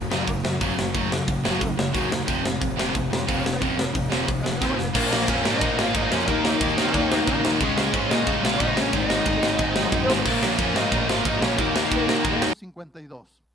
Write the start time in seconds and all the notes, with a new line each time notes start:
0.10 F#1 F#2 C#3 F#3, snare
0.27 F#1 F#2 C#3, kick, open hi-hat
0.44 F#2 C#3, snare
0.61 F#1 F#2 C#3 F#3, kick, open hi-hat
0.77 F#1 F#2 C#3, snare
0.94 F#1 F#2 C#3 F#3, kick, open hi-hat
1.11 F#2 C#3, snare
1.27 F#1 F#2 C#3, kick, open hi-hat
1.43 F#1 F#2 C#3 F#3, snare
1.61 C#2 F#2 C#3, kick, open hi-hat
1.77 F#1 F#2 C#3, snare
1.93 D#2 F#2 C#3 F#3, kick, open hi-hat
2.10 D#2 F#2 C#3, snare
2.26 F1 F2 C3 F3, kick, open hi-hat
2.43 F1 F2 C3, snare
2.61 F1 F2 C3, kick, open hi-hat
2.76 F1 F2 C3 F3, snare
2.93 F1 F2 C3, kick, open hi-hat
3.10 F2 C3, snare
3.27 F1 F2 C3 F3, kick, open hi-hat
3.44 F1 F2 C3, snare
3.60 F1 F2 C3 F3, kick, open hi-hat
3.77 F2 C3, snare
3.93 F1 F2 C3, kick, open hi-hat
4.10 F1 F2 C3 F3, snare
4.26 C2 F2 C3, kick, open hi-hat
4.43 F1 F2 C3, snare
4.60 D#2 F2 C3 F3, kick, snare
4.77 F1 F2 C3, snare
4.94 A#1 A#2 F3 A#3 C#4 A#4, kick, crash
5.10 A#1 A#2 F3 A#3 C#4, snare
5.27 F2 A#2 F3 A#3 C#4 C#5, kick, ride
5.43 G#2 A#2 F3 A#3 C#4 D#4 D#5, snare
5.61 A#1 A#2 F3 A#3 C#4, kick, ride
5.77 G#1 A#2 F3 A#3 C#4 F4 F5, snare
5.94 G#1 A#2 F3 A#3 C#4 D#4 D#5, kick, ride
6.10 F2 A#2 F3 A#3 C#4 C#5, snare
6.27 D#2 D#3 F#3 A#3 D#4 A#4, kick, ride
6.43 D#3 F#3 A#3 D#4, snare
6.60 D#2 D#3 F#3 A#3 D#4, kick, ride
6.77 D#2 D#3 F#3 A#3 D#4, snare
6.93 D#2 D#3 F#3 A#3 D#4, kick, ride
7.10 D#3 F#3 A#3 D#4, snare
7.27 C#3 D#3 F#3 A#3 D#4, kick, ride
7.43 D#2 D#3 F#3 A#3 D#4, snare
7.59 C#2 C#3 G#3 C#4 F4 G#4, kick, ride
7.76 C#2 C#3 G#3 C#4 F4, snare
7.93 G#2 C#3 G#3 C#4 F4 C#5, kick, ride
8.10 A#2 C#3 G#3 C#4 D#4 F4 D#5, snare
8.25 C#2 C#3 G#3 C#4 F4, kick, ride
8.41 A#1 C#3 G#3 C#4 F4 F5, snare
8.58 A#1 C#3 G#3 C#4 D#4 F4 D#5, kick, ride
8.75 A#1 C#3 G#3 C#4 F4 C#5, snare
8.91 G#1 G#2 D#3 G#3 C4 D#4 D#5, kick, ride
9.07 G#2 D#3 G#3 C4 D#4, snare
9.25 G#1 G#2 D#3 G#3 C4 D#4, kick, ride
9.42 G#1 G#2 D#3 G#3 C4 D#4, snare
9.59 G#1 G#2 D#3 G#3 C4 D#4, kick, ride
9.76 G#2 D#3 G#3 C4 D#4, snare
9.92 F#2 G#2 D#3 G#3 C4 D#4, kick, ride
10.07 G#1 G#2 D#3 G#3 C4 D#4, snare
10.25 A#1 A#2 F3 A#3 C#4 F4 A#4, kick, crash
10.41 A#1 A#2 F3 A#3 C#4 F4, snare
10.58 F2 A#2 F3 A#3 C#4 F4 C#5, kick, ride
10.74 G#2 A#2 F3 A#3 C#4 D#4 F4 D#5, snare
10.92 A#1 A#2 F3 A#3 C#4 F4, kick, ride
11.07 G#1 A#2 F3 A#3 C#4 F4 F5, snare
11.25 G#1 A#2 F3 A#3 C#4 D#4 F4 D#5, kick, ride
11.40 A#1 A#2 F3 A#3 C#4 F4 C#5, snare
11.57 D#2 D#3 A#3 D#4 F#4 A#4, kick, ride
11.74 D#3 A#3 D#4 F#4, snare
11.91 D#2 D#3 A#3 D#4 F#4, kick, ride
12.06 D#2 D#3 A#3 D#4 F#4, snare
12.23 D#2 D#3 A#3 D#4 F#4, kick, ride
12.39 D#3 A#3 D#4 F#4, snare